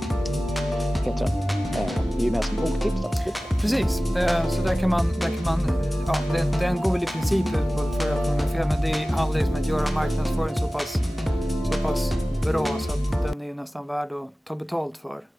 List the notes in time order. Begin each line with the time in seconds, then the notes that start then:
Already playing: A#3 G4 F5 A5
0.02 snare, closed hi-hat, cabasa
0.10 G1 F4 A4 A#4 D5, kick, cabasa
0.25 open hi-hat, cabasa
0.34 open hi-hat, cabasa
0.48 G1 D5, closed hi-hat, cabasa
0.57 clap, cabasa
0.72 F4 A4 A#4 D5 F5, closed hi-hat, cabasa
0.80 open hi-hat, cabasa
0.95 F4 A4 A#4 E5, kick, snare, closed hi-hat, cabasa
1.03 F5, swell, cabasa
1.18 closed hi-hat, cabasa
1.27 G2, kick, open hi-hat, cabasa
1.42 closed hi-hat, cabasa
1.50 clap, snare, cabasa
1.65 G1, snare, closed hi-hat, cabasa
1.73 D1, snare, open hi-hat, cabasa
1.88 snare, closed hi-hat, cabasa
1.96 D1 C4 E4 F4 A4, kick, cabasa
2.11 closed hi-hat, cabasa
2.20 open hi-hat, cabasa
2.26 C6
2.35 D1, closed hi-hat, cabasa
2.39 D5, clap, cabasa
2.58 C4 E4 F4 A4 E5, closed hi-hat, cabasa
2.66 open hi-hat, cabasa
2.81 C4 E4 F4 C5, snare, closed hi-hat, cabasa
2.89 cabasa
3.04 F5, closed hi-hat, cabasa
3.12 kick, open hi-hat, cabasa
3.28 open hi-hat, cabasa
3.36 clap, cabasa
3.51 D2, kick, closed hi-hat, cabasa
3.59 A1, snare, open hi-hat, cabasa
3.74 snare, closed hi-hat, cabasa
3.82 D1 C4 E4 F4 A4, kick, cabasa
3.97 open hi-hat, cabasa
4.05 open hi-hat, cabasa
4.20 D1 D5, closed hi-hat, cabasa
4.29 clap, cabasa
4.44 C4 E4 F4 A4, closed hi-hat, cabasa
4.52 C5, open hi-hat, cabasa
4.67 C4 E4 F4 C5, kick, snare, closed hi-hat, cabasa
4.75 cabasa
4.90 closed hi-hat, cabasa
4.98 D2 A4, kick, open hi-hat, cabasa
5.14 A4, closed hi-hat, cabasa
5.22 clap, snare, cabasa
5.37 snare, closed hi-hat, cabasa
5.45 G1, open hi-hat, cabasa
5.60 closed hi-hat, cabasa
5.68 G1 F4 A4 A#4 D5, kick, cabasa
5.78 A#3 G5
5.83 A5, closed hi-hat, cabasa
5.91 open hi-hat, cabasa
6.06 G1, closed hi-hat, cabasa
6.15 clap, cabasa
6.30 F4 A4 A#4 D5, closed hi-hat, cabasa
6.38 open hi-hat, cabasa
6.53 F4 A4 A#4 E5, snare, closed hi-hat, cabasa
6.61 cabasa
6.76 F5, closed hi-hat, cabasa
6.84 kick, open hi-hat, cabasa
7.00 open hi-hat, cabasa
7.08 clap, cabasa
7.23 G2, kick, closed hi-hat, cabasa
7.31 D2, snare, open hi-hat, cabasa
7.46 snare, closed hi-hat, cabasa
7.54 G1 F4 A4 A#4 D5, kick, cabasa
7.69 open hi-hat, cabasa
7.78 open hi-hat, cabasa
7.93 G1 D5, closed hi-hat, cabasa
8.01 clap, cabasa
8.16 F4 A4 A#4 D5 F5, closed hi-hat, cabasa
8.24 open hi-hat, cabasa
8.39 F4 A4 A#4 E5, kick, snare, closed hi-hat, cabasa
8.47 F5, cabasa
8.62 closed hi-hat, cabasa
8.71 kick, open hi-hat, cabasa
8.86 F1, closed hi-hat, cabasa
8.94 clap, snare, cabasa
9.09 D2, snare, closed hi-hat, cabasa
9.17 G1, open hi-hat, cabasa
9.32 closed hi-hat, cabasa
9.40 D1 C4 E4 F4 A4, kick, cabasa
9.50 D5
9.55 closed hi-hat, cabasa
9.64 open hi-hat, cabasa
9.79 D1 E5, closed hi-hat, cabasa
9.87 clap, cabasa
10.02 C4 E4 F4 A4, closed hi-hat, cabasa
10.10 open hi-hat, cabasa
10.25 C4 E4 F4 C5, snare, closed hi-hat, cabasa
10.33 cabasa
10.48 F5, closed hi-hat, cabasa
10.57 kick, open hi-hat, cabasa
10.72 C6, open hi-hat, cabasa
10.80 clap, cabasa
10.95 D2, kick, closed hi-hat, cabasa
11.03 A1, snare, open hi-hat, cabasa
11.18 snare, closed hi-hat, cabasa
11.26 D1 C4 E4 F4 A4, kick, cabasa
11.42 open hi-hat, cabasa
11.50 open hi-hat, cabasa
11.65 D1 D5, closed hi-hat, cabasa
11.73 clap, cabasa
11.88 C4 E4 F4 A4, closed hi-hat, cabasa
11.96 C5, open hi-hat, cabasa
12.11 C4 E4 F4 C5, kick, snare, closed hi-hat, cabasa
12.19 cabasa
12.34 closed hi-hat, cabasa
12.42 D2 A4, kick, open hi-hat, cabasa
12.58 A4, closed hi-hat, cabasa
12.66 clap, snare, cabasa
12.81 snare, closed hi-hat, cabasa
12.89 G1, open hi-hat, cabasa
12.98 A#3
13.04 closed hi-hat, cabasa
13.12 G1 F4 A4 A#4 D5, kick, cabasa
13.28 closed hi-hat, cabasa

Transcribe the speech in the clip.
Heter den. Eh, är ju med som boktips där på slutet. Precis, så där kan man, där kan man ja, den, den går väl i princip ut på, för att man är fel, men det handlar ju om att göra marknadsföring så pass, så pass bra så att den är nästan värd att ta betalt för.